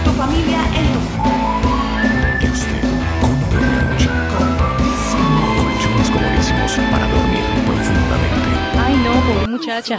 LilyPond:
<<
  \new Staff \with { instrumentName = "Transistor combo organ" } { \time 4/4 \key a \major \tempo 4 = 152 r1 | r1 | r1 | r4 a'8 <b' c''>4. a'8 g'8 |
a'8 g'8 a'2 r4 | r4 <dis' e'>8 g'4 c''4 d''8 | }
  \new Staff \with { instrumentName = "Overdriven electric guitar" } { \time 4/4 \key a \major <a, e>16 r16 <a, e>16 <a, e a>8. <a, e>16 <c g c'>8 <a, e>8 <a, e>16 <a, e a>4 | <a, e a>4~ <a, e a>16 <c g c'>8 r8. <d a>16 <a, e>8 <a, e>16 <e b e'>8 | <a, e>16 r16 <a, e>16 <a, e a>8. <a, e>16 <c g>16 <e b e'>4. <c g c'>8 | <a, e a cis' e'>8 <a cis' e'>8 <a, e a cis' e'>8 <a cis' e'>4 <a cis' e'>8 <e a cis' e'>4 |
<a, e a cis' e'>8 <a cis' e'>8 <a, e a cis' e'>8 <a cis' e'>4 <a cis' e'>8 <e a cis' e'>4 | <e gis b e'>8 <gis b e'>8 <e gis b e'>8 <gis b e'>4 <gis b e'>8 <e gis b e'>4 | }
  \new Staff \with { instrumentName = "Picked electric bass" } { \clef bass \time 4/4 \key a \major a,,16 r16 a,,16 a,,8. a,,16 c,8 a,,8 a,,16 a,,4 | a,,4~ a,,16 c,8 r8. d,16 a,,8 a,,16 e,8 | a,,16 r16 a,,16 a,,8. a,,16 c,16 e,4. c,8 | a,,8 a,,8 a,,4 a,,8 a,,8 a,,8 a,,8 |
a,,4 a,,8 a,,8 a,,8 a,,8 a,,8 a,,8 | e,,8 e,,8 e,,4 e,,8 e,,8 e,,8 e,,8 | }
  \new DrumStaff \with { instrumentName = "Drums" } \drummode { \time 4/4 <hho bd sn>8. bd16 <hho sn>8 bd8 <hho bd sn>4 <hho sn>4 | <cymc bd sn>4 <hho sn>8 bd8 <hho bd sn>4 <hho sn>4 | <hho bd sn>8. bd16 <hho sn>8 bd8 <hho bd sn>4 <hho sn>8 bd8 | <cymc bd sn>8 cymr8 <cymr sn>8 cymr8 <bd cymr sn>8 cymr8 <cymr sn>8 cymr8 |
<bd cymr sn>8 cymr8 <cymr sn>8 <bd cymr>8 <bd cymr sn>8 cymr8 <cymr sn>8 cymr8 | <cymc bd sn>8 cymr8 <cymr sn>8 cymr8 <bd cymr sn>8 cymr8 <cymr sn>8 cymr8 | }
>>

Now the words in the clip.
Tu familia en Tunja. ¿Y usted? ¿Cómo durmió anoche? Comodísimo. Colchones comodísimos para dormir profundamente. Ay, no, pobre muchacha.